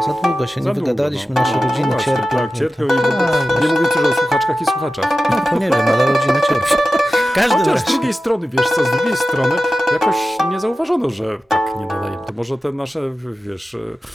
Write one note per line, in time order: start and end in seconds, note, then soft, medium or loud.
0.00 1.35 A2 soft
0.00 0.21 A4 medium
0.24 0.97 G4 medium
0.97 1.34 E4 medium
1.36 3.59 A2 soft
1.36 1.44 A4 medium
1.45 1.52 A4 soft
1.54 1.60 A4 soft
1.62 1.68 A4 soft
1.69 1.75 A4 soft
1.76 1.82 A4 soft
1.83 1.90 A4 soft
1.91 1.97 A4 soft
1.98 2.06 A4 soft
2.08 2.14 A4 soft
2.16 2.22 A4 soft
2.23 2.29 A4 soft
2.31 2.37 A4 soft
2.38 2.44 A4 soft
2.89 2.95 B4 medium
2.97 3.03 B4 soft
3.04 3.09 B4 medium
3.11 3.17 B4 soft
3.19 3.25 B4 medium
3.27 3.32 B4 soft
3.33 3.39 B4 soft
3.40 3.46 B4 soft
3.49 3.54 B4 soft
3.56 3.60 B4 soft
3.62 3.68 B4 soft
3.69 3.75 B4 soft
3.76 3.82 B4 soft
3.84 3.89 B4 soft
3.91 3.96 B4 medium
3.97 4.03 B4 soft
4.04 4.10 B4 medium
4.12 4.16 B4 medium
4.17 4.25 B4 medium
4.32 4.65 A4 medium
4.67 5.01 G4 medium
5.03 5.09 D4 medium
5.11 5.17 D4 soft
5.18 5.23 D4 medium
5.25 5.31 D4 soft
5.32 5.36 D4 medium
5.37 5.44 D4 soft
5.46 5.52 D4 medium
5.72 7.86 D3 soft
5.72 5.78 D5 medium
5.79 5.85 D5 medium
5.87 5.92 D5 medium
5.93 5.98 D5 soft
6.00 6.05 D5 medium
6.07 6.14 D5 soft
6.15 6.20 D5 medium
6.22 6.27 D5 soft
6.29 6.33 D5 medium
6.35 6.41 D5 soft
6.42 6.48 D5 medium
6.49 6.54 D5 soft
6.55 6.61 D5 medium
6.62 6.70 D5 soft
6.71 6.77 D5 medium
6.78 6.84 D5 medium
6.85 6.91 D5 medium
6.92 6.98 D5 medium
6.99 7.06 D5 medium
7.13 7.47 B4 medium
7.50 7.84 A4 medium
7.87 8.37 E4 medium
8.58 8.64 B4 medium
8.65 8.70 B4 soft
8.71 8.77 B4 medium
8.79 8.84 B4 soft
8.85 8.91 B4 medium
8.93 8.97 B4 soft
8.98 9.05 B4 soft
9.06 9.11 B4 soft
9.12 9.19 B4 soft
9.20 9.28 B4 soft
9.29 9.34 B4 soft
9.36 9.43 B4 soft
9.44 9.49 B4 soft
9.51 9.56 B4 soft
9.57 9.63 B4 soft
9.64 9.71 B4 soft
9.72 9.78 B4 soft
9.79 9.86 B4 soft
9.87 9.94 B4 medium
10.01 11.50 A2 soft
10.01 10.37 A4 medium
10.39 11.49 G4 medium
11.51 12.29 A2 soft
11.51 12.29 A4 medium
11.90 12.29 E3 soft